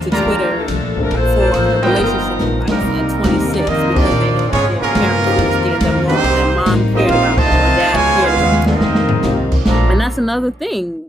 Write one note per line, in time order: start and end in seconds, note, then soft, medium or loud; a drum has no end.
0.00 0.24 D#2 medium
0.00 0.13 A#2 medium
0.00 0.13 F3 medium
0.00 0.14 A3 medium
0.00 0.14 D4 medium
0.12 0.53 F3 medium
0.12 0.54 A#3 medium
0.12 0.53 D4 medium
0.12 0.66 F4 medium
0.12 0.53 G4 medium
0.12 0.66 A#4 medium
0.12 0.66 D5 medium
0.12 0.66 A#5 loud
0.12 snare medium
0.12 ride medium
0.25 0.67 D2 medium
0.25 0.56 A#2 medium
0.25 0.57 F3 medium
0.25 0.57 A3 medium
0.25 0.58 D4 medium
0.58 0.99 F3 medium
0.58 0.99 A#3 medium
0.58 0.99 D4 medium
0.58 0.99 A4 loud
0.68 0.82 C2 medium
0.68 0.99 A#2 medium
0.68 0.99 F3 medium
0.68 1.00 A3 medium
0.68 1.00 D4 medium
0.68 kick soft
0.68 hi-hat pedal medium
0.68 ride medium
0.82 0.95 A#1 medium
0.96 1.10 A1 medium
0.96 1.10 F3 medium
0.96 1.10 A#3 medium
0.96 1.10 C4 medium
0.96 1.11 D4 medium
0.96 1.11 A4 medium
0.96 kick soft
1.02 1.14 F3 medium
1.02 1.14 A3 medium
1.02 1.14 D4 medium
1.02 1.14 A#4 loud
1.11 1.53 A#1 medium
1.11 1.42 A#2 soft
1.11 1.42 F3 soft
1.11 1.43 A3 soft
1.11 1.43 D4 medium
1.11 kick soft
1.11 ride medium
1.15 1.85 A#3 loud
1.15 1.85 F4 loud
1.15 1.85 A4 loud
1.15 1.85 C5 loud
1.40 1.49 F4 medium
1.40 1.49 A#4 medium
1.40 1.49 D5 medium
1.40 1.49 A5 medium
1.54 1.95 A1 medium
1.54 1.85 A#2 medium
1.54 1.85 F3 medium
1.54 1.85 A3 medium
1.54 1.86 D4 medium
1.54 kick soft
1.54 hi-hat pedal medium
1.54 ride medium
1.68 snare soft
1.82 1.96 G3 medium
1.82 2.36 B3 medium
1.82 1.96 B3 medium
1.82 1.96 D#4 medium
1.82 2.36 F4 loud
1.82 1.96 F4 medium
1.82 1.97 A#4 medium
1.82 2.36 D#5 medium
1.82 2.36 G5 loud
1.82 snare soft
1.82 ride medium
1.88 1.98 F3 medium
1.88 1.99 A3 medium
1.88 1.98 D4 medium
1.88 1.98 A#4 medium
1.96 2.38 G1 medium
1.96 2.27 G2 medium
1.96 2.66 D#3 medium
1.96 2.28 F3 soft
1.96 2.66 F3 medium
1.96 2.28 B3 soft
1.96 2.28 D#4 medium
1.96 kick soft
1.96 ride medium
2.00 2.67 F3 medium
2.00 2.67 B3 medium
2.00 2.67 D#4 medium
2.00 2.66 A#4 medium
2.00 2.67 A#4 medium
2.39 2.66 A#1 medium
2.39 2.69 G2 medium
2.39 2.70 F3 medium
2.39 2.70 B3 medium
2.39 2.70 D#4 medium
2.39 snare medium
2.39 hi-hat pedal medium
2.67 3.50 D#3 medium
2.67 2.81 G3 medium
2.67 3.50 G3 medium
2.67 3.51 G3 medium
2.67 3.50 A#3 medium
2.67 2.81 C4 medium
2.67 3.51 C4 medium
2.67 2.81 D4 medium
2.67 2.82 D#4 medium
2.67 3.51 D#4 medium
2.67 2.82 A#4 medium
2.67 3.51 A#4 medium
2.67 muted upright bass stroke soft
2.67 snare medium
2.67 ride medium
2.80 3.23 C2 loud
2.80 3.12 C3 medium
2.80 3.12 G3 medium
2.80 3.12 A#3 medium
2.80 3.13 D#4 medium
3.24 3.66 D#2 loud
3.24 3.55 C3 medium
3.24 3.55 G3 medium
3.24 3.67 A#3 medium
3.24 3.56 A#3 medium
3.24 3.67 C4 medium
3.24 3.68 D4 medium
3.24 3.68 D#4 medium
3.24 3.56 D#4 medium
3.24 3.68 G4 medium
3.24 kick soft
3.24 snare medium
3.24 hi-hat pedal medium
3.24 ride medium
3.53 3.68 A#3 medium
3.53 3.67 D4 medium
3.53 3.68 D#4 medium
3.53 3.68 G4 medium
3.53 3.68 D5 medium
3.53 ride medium
3.65 4.09 F2 medium
3.65 3.98 F2 medium
3.65 3.90 A#3 medium
3.65 3.95 C4 medium
3.65 3.96 C4 medium
3.65 3.95 D#4 medium
3.65 3.97 F4 medium
3.65 3.96 A#4 medium
3.65 3.97 D#5 loud
3.65 kick soft
3.65 ride medium
3.69 3.99 D#3 medium
3.69 3.99 A#3 medium
3.69 3.99 C4 medium
3.91 4.47 D#3 medium
3.91 4.47 A#3 medium
3.91 4.08 A#3 medium
3.91 4.08 C4 medium
3.91 4.47 D4 medium
3.96 4.50 C4 medium
3.96 4.08 D#4 medium
3.96 4.09 F4 medium
3.96 4.50 F4 medium
3.96 4.09 G4 medium
3.96 4.50 A#4 medium
3.96 4.50 D5 loud
3.96 kick loud
3.96 crash medium
4.09 4.41 F2 medium
4.09 4.51 A#2 loud
4.09 4.41 D#3 medium
4.09 4.42 A#3 medium
4.09 4.42 C4 medium
4.09 hi-hat pedal medium
4.39 ride medium
4.49 4.80 G#2 loud
4.49 4.83 C#3 soft
4.49 4.63 F3 medium
4.49 4.63 G#3 medium
4.49 4.65 B3 medium
4.49 4.63 C#4 medium
4.49 4.65 F4 medium
4.49 4.66 C#5 loud
4.53 4.84 G#3 soft
4.53 4.84 B3 medium
4.53 4.85 F4 medium
4.53 4.66 G#4 medium
4.53 kick soft
4.53 ride medium
4.77 5.32 B2 medium
4.77 6.04 F3 medium
4.77 6.04 A#3 medium
4.77 muted upright bass stroke soft
4.82 5.35 C#4 medium
4.82 6.06 F4 medium
4.82 5.35 G#4 medium
4.82 6.06 A#4 loud
4.95 5.37 G2 medium
4.95 5.25 C#3 medium
4.95 5.26 G#3 medium
4.95 5.26 B3 medium
4.95 5.27 F4 medium
4.95 kick soft
4.95 snare medium
4.95 hi-hat pedal medium
4.95 ride medium
5.24 5.79 A#3 medium
5.24 5.79 C4 medium
5.24 5.79 D#4 medium
5.24 5.79 F4 medium
5.24 5.80 G4 medium
5.24 ride medium
5.38 5.79 F2 medium
5.38 5.68 F2 medium
5.38 5.69 D#3 medium
5.38 5.69 A#3 medium
5.38 5.70 C4 medium
5.38 kick soft
5.38 ride medium
5.80 6.22 D2 medium
5.80 6.12 F2 medium
5.80 6.12 D#3 medium
5.80 6.12 A#3 medium
5.80 6.13 C4 medium
5.80 kick soft
5.80 snare medium
5.80 hi-hat pedal medium
5.80 ride medium
6.06 6.61 D#3 medium
6.06 6.61 G3 medium
6.06 6.62 A#3 medium
6.06 6.22 A#3 medium
6.06 6.61 C4 medium
6.06 6.23 C4 medium
6.06 6.61 D#4 medium
6.06 6.62 G4 medium
6.06 6.62 C5 loud
6.06 ride medium
6.11 6.23 D4 medium
6.11 6.23 D#4 medium
6.11 6.23 G4 medium
6.23 6.65 C2 loud
6.23 6.54 C3 medium
6.23 6.54 G3 soft
6.23 6.55 A#3 medium
6.23 6.55 D#4 medium
6.23 kick soft
6.23 ride medium
6.64 7.08 A1 loud
6.64 6.96 C3 medium
6.64 6.96 G3 medium
6.64 6.97 A#3 medium
6.64 6.97 D#4 medium
6.64 kick soft
6.64 snare medium
6.64 hi-hat pedal medium
6.64 ride medium
6.92 7.07 G3 medium
6.92 7.05 A#3 medium
6.92 7.49 A#3 medium
6.92 7.49 C4 medium
6.92 7.08 C4 medium
6.92 7.07 D#4 medium
6.92 7.49 D#4 medium
6.92 7.50 F4 medium
6.92 7.08 G4 medium
6.92 7.08 A#4 medium
6.92 7.08 D#5 loud
6.96 7.50 G4 medium
7.06 7.50 A#1 medium
7.06 7.39 F3 medium
7.06 7.35 A#3 loud
7.06 7.34 C4 loud
7.06 7.39 C4 medium
7.06 7.40 D#4 medium
7.06 7.37 D#4 loud
7.06 7.34 F4 loud
7.06 7.36 A#4 medium
7.06 7.36 C5 medium
7.06 7.36 F5 loud
7.06 kick soft
7.06 ride medium
7.10 7.40 A#4 medium
7.35 7.93 C3 loud
7.35 7.93 D#3 loud
7.35 7.93 A3 medium
7.35 7.92 F4 loud
7.35 7.95 C5 loud
7.35 7.95 D#5 loud
7.35 7.94 A5 loud
7.35 kick loud
7.35 crash medium
7.50 7.78 C2 loud
7.50 7.81 F3 medium
7.50 7.82 C4 medium
7.50 7.82 D#4 medium
7.50 7.82 A#4 medium
7.50 hi-hat pedal medium
7.80 ride medium
7.92 8.36 C#2 loud
7.92 8.22 B2 loud
7.92 8.24 C#3 soft
7.92 8.22 F3 loud
7.92 8.18 G#3 loud
7.92 8.25 G#3 medium
7.92 8.26 B3 medium
7.92 8.23 F4 loud
7.92 8.22 B4 loud
7.92 8.23 C#5 loud
7.92 8.23 G#5 loud
7.92 kick soft
7.92 ride medium
7.96 8.26 F4 medium
8.19 8.64 G#3 medium
8.19 8.65 B3 medium
8.19 8.64 F4 medium
8.19 8.66 B4 medium
8.23 8.67 C#4 medium
8.23 8.67 G#4 medium
8.23 8.66 F5 loud
8.37 8.79 D#2 loud
8.37 8.68 C#3 medium
8.37 8.68 G#3 medium
8.37 8.69 B3 medium
8.37 8.69 F4 medium
8.37 hi-hat pedal medium
8.52 snare medium
8.65 9.48 A#3 medium
8.65 9.48 C4 medium
8.65 9.49 C4 medium
8.65 9.48 D#4 medium
8.65 9.49 F4 medium
8.65 9.48 A#4 medium
8.65 9.49 D#5 medium
8.65 snare medium
8.79 9.10 F2 medium
8.79 9.22 F2 medium
8.79 9.11 D#3 medium
8.79 9.11 A#3 medium
8.79 9.12 C4 medium
8.79 snare medium
8.95 snare medium
9.09 floor tom loud
9.22 9.65 C2 loud
9.22 9.54 F2 medium
9.22 9.54 D#3 medium
9.22 9.49 A#3 medium
9.22 9.55 A#3 medium
9.22 9.50 C4 medium
9.22 9.55 C4 medium
9.22 9.50 D#4 medium
9.22 9.50 F4 medium
9.22 9.50 G4 medium
9.22 snare medium
9.22 hi-hat pedal medium
9.52 kick medium
9.52 crash medium
9.65 9.93 A#1 loud
9.65 9.93 A#2 loud
9.65 9.89 A#2 medium
9.65 9.92 F3 medium
9.65 9.90 F3 medium
9.65 9.93 A3 medium
9.65 9.90 A3 medium
9.65 9.93 A#3 medium
9.65 9.93 C4 medium
9.65 9.93 D4 medium
9.65 9.93 F4 medium
9.65 9.94 F4 medium
9.65 9.93 A4 medium
9.65 9.94 A4 medium
9.65 9.94 D5 medium
9.65 9.94 A#5 medium
9.65 snare loud
9.65 splash medium
9.69 9.91 D4 medium